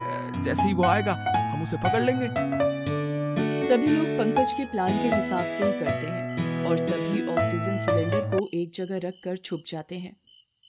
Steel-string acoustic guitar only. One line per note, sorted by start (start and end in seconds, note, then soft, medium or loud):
0.00 0.79 B2 medium
0.34 0.82 F#2 medium
0.84 1.32 G#2 medium
1.34 2.30 A2 medium
1.85 2.33 B2 medium
2.36 2.84 C#3 medium
2.86 3.35 D3 loud
3.36 3.60 D3 medium
3.36 3.61 A3 medium
3.36 3.61 D4 loud
3.36 3.60 F#4 medium
3.61 3.86 D4 soft
3.61 3.86 F#4 medium
3.86 4.34 D3 medium
3.86 4.35 A3 medium
3.86 4.35 D4 medium
3.86 4.35 F#4 medium
4.37 5.33 E2 medium
4.87 5.11 E3 medium
4.87 5.12 G#3 medium
4.87 5.12 B3 medium
4.87 5.12 E4 medium
5.13 5.38 B3 soft
5.13 5.37 E4 medium
5.38 5.62 E3 medium
5.38 5.62 G#3 medium
5.38 5.62 B3 medium
5.38 5.61 E4 medium
5.62 5.88 B3 soft
5.62 5.87 E4 medium
5.89 6.84 B2 medium
6.37 6.86 E3 medium
6.37 6.86 G#3 medium
6.37 6.86 B3 medium
6.37 6.87 E4 medium
6.87 7.12 E3 medium
6.87 7.12 G#3 medium
6.87 7.13 B3 medium
6.87 7.12 E4 medium
7.13 7.38 B3 medium
7.13 7.38 E4 medium
7.39 8.35 A2 medium
7.89 8.37 G#2 medium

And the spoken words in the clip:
जैसे ही वो आएगा हम उसे पकड़ लेंगे। सभी लोग पंकज के प्लान के हिसाब से ही करते हैं और सभी ऑक्सीजन सिलेंडर को एक जगह रखकर छुप जाते हैं।